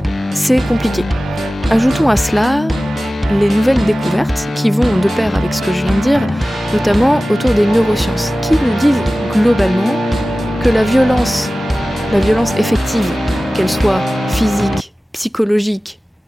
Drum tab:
CC |----------------|----------------|----------------|x---------------|
HH |--x---x---x---x-|--x---x---x---x-|--x---x---x-----|--x-x-x-x-x-x-x-|
SD |----o-------o-o-|----o-------o-o-|----o-------o---|----o-------o---|
T2 |----------------|----------------|--------------o-|----------------|
FT |----------------|----------------|---------------o|----------------|
BD |o---o---o---o---|o---o---o---o---|o---o---o---o---|o---o---o---o---|

CC |----------------|----------------|----------------|
HH |x-x-x-x-x-x-x-x-|x-x-x-x-x-x-x-x-|x-x-x-x-x-x-----|
SD |----o-------o---|----o-------oo--|----o-------o---|
T2 |----------------|----------------|--------------o-|
FT |----------------|----------------|---------------o|
BD |o---o---o---o---|o---o---o---o---|o---o---o---o---|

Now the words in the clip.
c'est compliqué. Ajoutons à cela les nouvelles découvertes qui vont de pair avec ce que je viens de dire, notamment autour des neurosciences, qui nous disent globalement que la violence, la violence effective, qu'elle soit physique, psychologique